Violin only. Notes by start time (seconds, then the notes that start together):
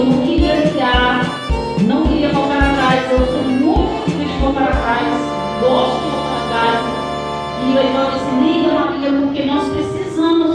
Already playing: A#4
0.41 F5
0.55 E5
0.68 D5
0.96 C#5
1.24 D5
1.51 A#4
1.78 A4
1.92 A#4
2.07 A4
2.61 C#5
2.76 D5
2.90 E5
3.18 D5
3.49 C#5
3.63 A#4
3.79 A4
4.25 G4
4.40 A4
4.73 D5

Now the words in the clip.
não queria ligar, não queria voltar atrás. Eu sou muito amiga de voltar atrás, gosto de voltar atrás. E o Evaldo disse, liga Maria, porque nós precisamos,